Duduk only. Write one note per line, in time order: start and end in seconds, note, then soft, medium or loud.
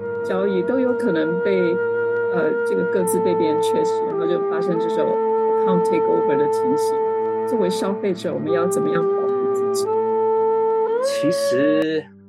0.00 3.03 A#4 medium
3.01 4.05 A4 medium
4.05 4.13 A4 soft
4.12 4.76 G4 medium
4.74 8.17 A4 medium
8.47 9.82 G4 medium
9.86 10.89 A4 medium
10.87 11.82 C#5 medium